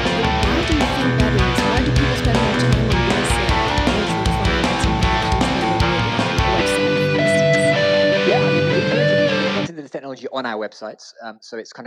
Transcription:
0.04 F2 F3 C4 F4, snare
0.22 A2 E3 A3, floor tom
0.43 E2 B2 E3, kick, crash
0.61 A2 E3 A3, crash
0.72 kick
0.80 C2 C3 G3 C4, snare, crash
1.00 E2 B2, crash
1.20 E2 B2, kick, crash
1.38 B2 F#3 B3, kick, crash
1.57 G2 D3 G3, snare, crash
1.77 E2 B2, kick, crash
1.96 E2 B2 E3, kick, crash
2.14 E2 B2, crash
2.25 kick
2.34 G2 D3 G3, snare, crash
2.52 E2 B2, crash
2.62 snare
2.72 E2 B2, kick, crash
2.90 A#2 F3 A#3, kick, crash
3.09 E2 B2 E3, snare, crash
3.29 A#2 F3 A#3, kick, crash
3.48 A2 E3 A3, kick, crash
3.68 D2 D3 A3 D4, crash
3.78 kick
3.86 F2 F3 C4 F4, snare, crash
4.06 A2 E3, crash
4.25 A2 E3, kick, crash
4.44 E2 E3 B3 E4, kick, crash
4.63 C2 C3 G3 C4, snare, crash
4.82 A2 E3, kick, crash
5.01 A2 E3 A3, kick, crash
5.21 A2 E3, crash
5.32 kick
5.41 C2 C3 G3 C4, snare, crash
5.60 A2 E3, crash
5.80 A#2 F3 A#3, kick
5.99 mid tom
6.19 F2 F3 C4 F4, snare
6.38 A2 E3 A3, kick
6.56 G2 D3 G3 G4
6.61 B4
6.77 G2 D3
6.87 G2 D3
6.97 G2 D3
7.16 G2 D3 B4 E5
7.25 G2 D3
7.35 G2 D3
7.55 G2 D3
7.62 G2 D3
7.72 G2 D3 G3 B4
7.76 D5
7.92 G2 D3 G3
8.02 G2 D3
8.12 G2 D3 G3 G4
8.17 B4
8.32 G2 D3
8.42 G2 D3
8.50 G2 D3
8.70 G2 D3 A4 C5
8.79 G2 D3
8.89 G2 D3 B4 D5
9.08 G2 D3
9.18 G2 D3
9.26 G2 D3 G3
9.32 A4 C5
9.46 G2 D3 G3
9.56 G2 D3

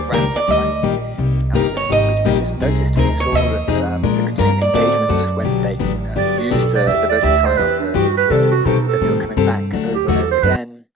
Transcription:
Already playing: D#2
0.12 C#2 D#3 G3 A#3 D4 G4 A#4
0.35 D5, muted upright bass stroke
0.48 D2 D#3 G3 A#3 D4 G4 D#5
0.83 A#1 D#3 G3 A#3 D4 G4
1.18 C2 C3 G3 A#3 D#4 G4
1.53 G1 C3 G3 A#3 D#4 G4 A#4
1.77 C#5
1.89 G#1 C3 G3 A#3 D#4 G4 D#5
2.25 A#1 C3 G3 A#3 D#4 G4
2.60 C2 C3 F3 C4 D#4 G#4
2.96 D2 C3 F3 C4 D#4 G#4 A#4
3.20 C#5
3.32 D#2 C3 F3 C4 D#4 G#4 D#5
3.67 F2 C3 F3 C4 D#4 G#4
4.03 A#2 F3 G#3 D4 F4 A#4
4.38 G2 F3 G#3 D4 F4 A#4
4.61 D5
4.73 A2 D3 A3 C4 F#4 A4 D5
5.09 F#2 D3 A3 C4 F#4 A4
5.44 B1 D3 F#3 B3 D4 G4
5.79 A1 D3 F#3 B3 D4 G4
6.16 G1 D3 F#3 B3 D4 G4 D5
6.39 F#4
6.50 B1 D3 F#3 B3 D4 G4 A4
6.75 D5
6.87 E2 E3 B3 D4 G4 E5
7.09 D5
7.22 D2 E3 B3 D4 G4 E5
7.45 C5
7.58 E2 E3 B3 D4 G4 B4
7.79 D4
7.94 G2 E3 B3 D4 F#4 G4
8.17 B4
8.30 C3 D#3 G3 C4 G4 A4
8.52 F#4
8.65 B2 C3 D#3 G3 C4 D#4 G4 A4
8.88 A4
9.01 A2 C3 D#3 G3 C4 G4 A4
9.23 muted upright bass stroke
9.37 G2 C3 D#3 G3 C4 G4 A4
9.73 D2 D3 F#3 A3 D4 F#4
9.95 G4
10.07 E2 D3 F#3 A3 D4 F#4 A4
10.31 C5
10.42 F#2 D3 F#3 A3 D4 F#4 B4

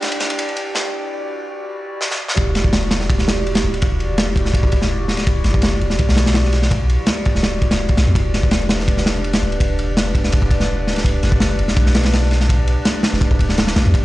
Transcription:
Already playing: G5
0.02 D4 E4 G4 D5, snare, ride
0.12 ride
0.20 snare, ride
0.30 ride
0.39 ride
0.49 ride
0.57 ride
0.75 snare, ride
0.92 E4 F#4 G4 D5
1.47 E4 F#4 G4 D5
2.01 snare
2.11 snare
2.28 snare
2.37 E1 E4 F#4 G4 D5, kick, ride
2.55 snare, ride
2.64 kick
2.73 snare, ride
2.82 ride
2.91 E4 F#4 G4 D5, snare, ride
3.00 snare
3.10 kick, ride
3.18 snare
3.28 snare, ride
3.37 ride
3.46 ride
3.55 snare, ride
3.64 D1, ride
3.74 ride
3.82 E1 E4 F#4 G4 D5, kick, ride
4.00 ride
4.18 snare, ride
4.36 E1 E4 F#4 G4 D5, kick, ride
4.45 snare
4.54 kick, ride
4.63 kick
4.72 kick, ride
4.82 snare
5.08 D1, snare
5.17 snare, ride
5.27 E4 F#4 G4 D5, kick, ride
5.44 F#1, snare, ride
5.54 kick
5.62 snare, ride
5.71 ride
5.81 E1 E4 F#4 G4 D5, ride
5.90 snare
5.99 B1, kick, ride
6.09 snare
6.17 snare, ride
6.26 snare, ride
6.34 snare, ride
6.44 snare
6.53 snare, ride
6.62 snare
6.71 E4 F#4 G4 D5, kick, ride
6.89 ride
7.06 snare, ride
7.25 E4 F#4 G4 D5, kick, ride
7.35 D1, snare
7.43 snare, ride
7.62 kick, ride
7.71 snare, ride
7.89 kick, ride
7.97 B1, snare, ride
8.07 E2
8.15 E1 D4 G4 B4 D5, kick, ride
8.34 snare, ride
8.43 kick
8.51 snare, ride
8.62 ride
8.69 D4 G4 B4 D5, snare, ride
8.80 snare
8.88 kick, ride
8.97 snare
9.06 snare, ride
9.16 ride
9.24 ride
9.33 snare, ride
9.43 D1, ride
9.52 ride
9.60 E1 D4 G4 B4 D5, kick, ride
9.79 ride
9.97 snare, ride
10.15 E1 D4 G4 B4 D5, kick, ride
10.24 snare
10.32 kick, ride
10.42 kick
10.51 kick, ride
10.60 snare
10.87 D1, snare
10.96 snare, ride
11.05 D4 G4 B4 D5, kick, ride
11.23 F#1, snare, ride
11.32 kick
11.40 snare, ride
11.50 ride
11.59 E1 D4 G4 B4 D5, ride
11.68 snare
11.76 B1, kick, ride
11.86 snare
11.95 snare, ride
12.03 snare, ride
12.13 snare, ride
12.23 snare
12.31 snare, ride
12.40 snare
12.49 D4 G4 B4 D5, kick, ride
12.67 ride
12.85 snare, ride
13.03 D4 G4 B4 D5, snare, ride
13.13 D1, snare
13.21 kick, ride
13.31 kick
13.39 kick, ride
13.49 snare
13.58 snare, ride
13.67 snare, ride
13.76 B1, snare, ride
13.85 E2, ride
13.94 E1 E4 F#4 G4 D5, kick, ride

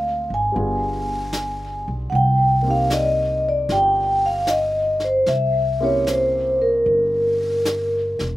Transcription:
Already playing: D2 D3 G#3 C4 F4 G#4 F5
0.30 G#1 G#5
0.52 G1 G3 B3 D4, brush sweep
0.56 F4 G#4
1.33 snare, hi-hat pedal
1.88 B1
2.10 C2 F#5, brush sweep
2.15 G5
2.62 A#3 C4
2.67 D#4 G4 F5
2.90 D5 D#5, snare, hi-hat pedal
3.49 D5
3.69 G1 F4 G4 G5, brush sweep, snare
4.26 F5
4.47 D#5, snare, hi-hat pedal
5.00 snare
5.04 C5
5.26 C2 E5, brush sweep, snare
5.80 A#3 C4 C#4 E4 G4 C#5
6.07 C5, snare, hi-hat pedal
6.62 A#4
6.86 G1, brush sweep
7.65 snare, hi-hat pedal
8.19 E1, snare

